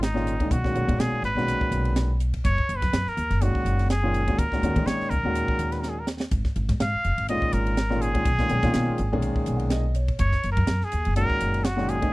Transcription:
Already playing: G#1
0.03 D#4, snare, hi-hat pedal, ride
0.14 A#2 D#3 G#3 C#4 F4, snare
0.27 hi-hat pedal, ride
0.40 A#2 D#3 G#3 C#4 D#4, kick, ride
0.51 B1 F#4, kick, hi-hat pedal, ride
0.64 A#2 D#3 G#3 C#4 F#4, kick, snare
0.74 B1 A#2 D#3 G#3 C#4 F#4, hi-hat pedal, ride
0.88 A#2 B2 D#3 G#3 C#4 F#4, kick, ride
0.98 B2 G#4, snare, hi-hat pedal, ride
1.12 muted upright bass stroke
1.22 G#1 B4, hi-hat pedal, ride
1.36 B1 A#2 D#3 G#3 C#4 F#4, snare
1.48 hi-hat pedal, ride
1.61 muted upright bass stroke, kick
1.71 B1, hi-hat pedal, ride
1.85 ride
1.96 snare, hi-hat pedal, ride
2.20 hi-hat pedal, ride
2.34 kick, ride
2.45 F#1 C#5, kick, hi-hat pedal, ride
2.58 kick
2.69 F#1, hi-hat pedal, ride
2.77 B4
2.82 F#2, kick, snare, ride
2.93 F#2, snare, hi-hat pedal, ride
3.07 A#4, muted upright bass stroke, snare
3.17 D#2, hi-hat pedal, ride
3.30 F#1, snare, ride
3.41 A#2 D#3 G#3 C#4 F#4, hi-hat pedal, ride
3.55 muted upright bass stroke, kick
3.65 F#1, hi-hat pedal, ride
3.79 snare, ride
3.90 G#4, snare, hi-hat pedal, ride
4.03 A#2 D#3 G#3 C#4 F4
4.14 hi-hat pedal, ride
4.27 A#2 D#3 G#3 C#4 F#4, kick, ride
4.38 D#2 A#4, kick, hi-hat pedal, ride
4.52 A#2 D#3 G#3 C#4 F#4, kick, snare
4.62 D#2 A#2 D#3 G#3 C#4 F#4, hi-hat pedal, ride
4.76 A#2 D#3 G#3 C#4 D#4, kick, ride
4.86 D#3 C#5, snare, hi-hat pedal, ride
5.00 muted upright bass stroke, snare
5.10 C#2 A#4, hi-hat pedal, ride
5.23 D#2 A#2 D#3 G#3 C#4 F#4
5.35 hi-hat pedal, ride
5.48 muted upright bass stroke, kick
5.59 D#2, hi-hat pedal, ride
5.72 B4, snare, ride
5.80 A#4, snare, hi-hat pedal
5.89 G#4
5.99 A#4
6.07 snare, hi-hat pedal
6.20 snare
6.31 G#1, kick, hi-hat pedal, ride
6.45 kick, snare
6.56 G#1, hi-hat pedal, ride
6.69 G#2, kick, snare, ride
6.80 G#2 F5, snare, hi-hat pedal, ride
6.94 muted upright bass stroke
7.04 F1, hi-hat pedal, ride
7.18 G#1, ride
7.28 A#2 D#3 G#3 C#4 F4 D#5, hi-hat pedal, ride
7.41 muted upright bass stroke, kick
7.53 G#1 A#4, hi-hat pedal, ride
7.67 ride
7.77 snare, hi-hat pedal, ride
7.90 A#2 D#3 G#3 C#4 F4, snare
8.01 G#4, hi-hat pedal, ride
8.13 A#2 D#3 G#3 C#4 F4, kick, ride
8.25 B1, kick, hi-hat pedal, ride
8.39 A#2 D#3 G#3 C#4 F4, kick, snare
8.49 B1 A#2 D#3 G#3 C#4 G#4, hi-hat pedal, ride
8.63 A#2 B2 D#3 G#3 C#4 F4, kick, snare, ride
8.74 B2, snare, hi-hat pedal, ride
8.89 muted upright bass stroke
8.98 G#1, hi-hat pedal, ride
9.12 B1 A#2 D#3 G#3 C#4 G#4
9.22 hi-hat pedal, ride
9.36 muted upright bass stroke, kick
9.46 B1 G#5, hi-hat pedal, ride
9.57 F#5, ride
9.70 D#5, snare, hi-hat pedal, ride
9.95 C#5, hi-hat pedal, ride
10.08 kick, ride
10.19 F#1 C#5, kick, hi-hat pedal, ride
10.32 kick, snare
10.43 F#1, hi-hat pedal, ride
10.52 A#4
10.57 F#2, kick, ride
10.67 F#2, snare, hi-hat pedal, ride
10.81 G#4, muted upright bass stroke, snare
10.92 D#2, hi-hat pedal, ride
11.05 F#1, ride
11.16 A#2 D#3 G#3 C#4 F#4 A#4, hi-hat pedal, ride
11.30 muted upright bass stroke, kick
11.40 F#1, hi-hat pedal, ride
11.54 ride
11.64 F#4, snare, hi-hat pedal, ride
11.76 A#2 D#3 G#3 C#4 F#4, snare
11.89 G#4, hi-hat pedal, ride
12.01 A#2 D#3 G#3 C#4 D#4, kick, ride

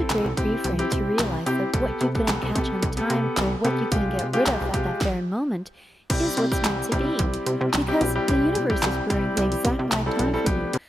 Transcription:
Already playing: C4 E4 A4
0.10 C2, snare, clap, closed hi-hat
0.24 C2
0.37 C3 C4 E4 G4, kick, closed hi-hat
0.64 C2, closed hi-hat
0.79 C4 E4 G4, closed hi-hat
0.92 C3, kick, closed hi-hat
1.19 C2, snare, clap, closed hi-hat
1.46 C3 C4 E4 G4, closed hi-hat
1.73 C2 B3 G4 A4, kick, closed hi-hat
2.01 C3, closed hi-hat
2.15 B3 G4 A4, kick
2.28 C2, snare, clap, closed hi-hat
2.43 C2
2.55 C3 B3 G4 A4, kick, closed hi-hat
2.83 C2, kick, closed hi-hat
2.97 B3 G4 A4, closed hi-hat
3.10 C3, closed hi-hat
3.37 C2, snare, clap, closed hi-hat
3.64 C3 B3 G4 A4, closed hi-hat
3.91 C2 G#3 F4 G4, kick, closed hi-hat
4.19 C3, closed hi-hat
4.33 G#3 F4 G4, closed hi-hat
4.46 C2, snare, clap, closed hi-hat
4.61 C2
4.73 C3 G#3 F4 G4, kick, closed hi-hat
5.01 kick, snare
6.10 C2 G3 C4 E4 G4, kick, closed hi-hat, crash
6.37 C3, closed hi-hat
6.51 G3 C4 E4 G4, kick
6.64 C2, snare, clap, closed hi-hat
6.91 C3 G3 C4 E4 G4, kick, closed hi-hat
7.19 C2, kick, closed hi-hat
7.34 closed hi-hat
7.46 C3, closed hi-hat
7.61 C3
7.73 C2, snare, clap, closed hi-hat
7.88 G3 C4 E4 G4
8.01 B1, closed hi-hat
8.15 G3 C4 E4 G4
8.28 C2 G3 C4 E4 G4, kick, closed hi-hat
8.55 C3, closed hi-hat
8.70 G3 C4 E4 G4, kick
8.83 C2, snare, clap, closed hi-hat
9.10 C3 G3 C4 E4 G4, kick, closed hi-hat
9.37 C2, closed hi-hat
9.52 closed hi-hat
9.65 C3, kick, closed hi-hat
9.79 C3
9.92 C2, snare, clap, closed hi-hat
10.06 G3 C4 E4 A4
10.19 B1, closed hi-hat
10.33 G3 C4 E4 A4
10.46 C2 A3 B3 D4 G4, kick, closed hi-hat
10.73 C3, closed hi-hat

